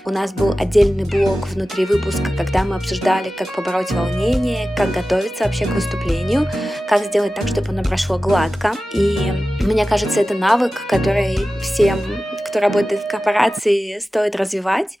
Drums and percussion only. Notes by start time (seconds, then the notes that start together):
0.16 closed hi-hat
0.38 closed hi-hat
0.61 closed hi-hat
0.81 kick, cross-stick, closed hi-hat
1.05 closed hi-hat
1.26 open hi-hat
1.48 closed hi-hat
1.70 closed hi-hat
1.92 closed hi-hat
2.13 closed hi-hat
2.57 kick, cross-stick, closed hi-hat
2.80 closed hi-hat
3.01 closed hi-hat
3.45 closed hi-hat
3.68 closed hi-hat
3.89 closed hi-hat
4.12 closed hi-hat
4.33 kick, cross-stick, closed hi-hat
4.56 closed hi-hat
4.77 open hi-hat
5.21 closed hi-hat
5.43 closed hi-hat
5.64 closed hi-hat
5.88 closed hi-hat
6.09 kick, cross-stick, closed hi-hat
6.31 closed hi-hat
6.52 closed hi-hat
6.75 closed hi-hat
6.96 closed hi-hat
7.19 closed hi-hat
7.41 closed hi-hat
7.64 closed hi-hat
7.84 kick, cross-stick, closed hi-hat
8.07 closed hi-hat
8.29 open hi-hat
8.73 closed hi-hat
8.95 closed hi-hat
9.17 closed hi-hat
9.61 kick, cross-stick, closed hi-hat
9.83 closed hi-hat
10.05 open hi-hat
10.28 closed hi-hat
10.49 closed hi-hat
10.71 closed hi-hat
10.93 closed hi-hat
11.37 kick, cross-stick, closed hi-hat
11.60 closed hi-hat
11.81 open hi-hat
12.03 closed hi-hat